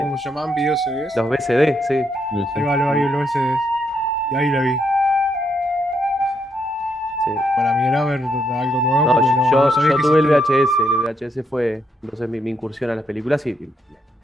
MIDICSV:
0, 0, Header, 1, 2, 480
1, 0, Start_track
1, 0, Tempo, 879765
1, 708, Time_signature, 4, 2, 24, 8
1, 2141, Tempo, 865801
1, 5021, Tempo, 835655
1, 5501, Tempo, 898204
1, 6093, End_track
2, 0, Start_track
2, 0, Title_t, "Flute"
2, 0, Program_c, 0, 73
2, 0, Note_on_c, 0, 79, 49
2, 88, Note_off_c, 0, 79, 0
2, 231, Note_on_c, 0, 78, 47
2, 476, Note_on_c, 0, 76, 46
2, 484, Note_off_c, 0, 78, 0
2, 709, Note_on_c, 0, 77, 54
2, 717, Note_off_c, 0, 76, 0
2, 1173, Note_on_c, 0, 81, 58
2, 1181, Note_off_c, 0, 77, 0
2, 1653, Note_on_c, 0, 82, 62
2, 1661, Note_off_c, 0, 81, 0
2, 2136, Note_off_c, 0, 82, 0
2, 2140, Note_on_c, 0, 81, 58
2, 2616, Note_on_c, 0, 79, 61
2, 2624, Note_off_c, 0, 81, 0
2, 2928, Note_on_c, 0, 77, 55
2, 2936, Note_off_c, 0, 79, 0
2, 3251, Note_on_c, 0, 79, 60
2, 3259, Note_off_c, 0, 77, 0
2, 3466, Note_off_c, 0, 79, 0
2, 3576, Note_on_c, 0, 81, 64
2, 4046, Note_on_c, 0, 79, 63
2, 4054, Note_off_c, 0, 81, 0
2, 4378, Note_off_c, 0, 79, 0
2, 4530, Note_on_c, 0, 81, 74
2, 5256, Note_on_c, 0, 88, 68
2, 5265, Note_off_c, 0, 81, 0
2, 5498, Note_on_c, 0, 86, 72
2, 5507, Note_off_c, 0, 88, 0
2, 6093, Note_off_c, 0, 86, 0
2, 6093, End_track
0, 0, End_of_file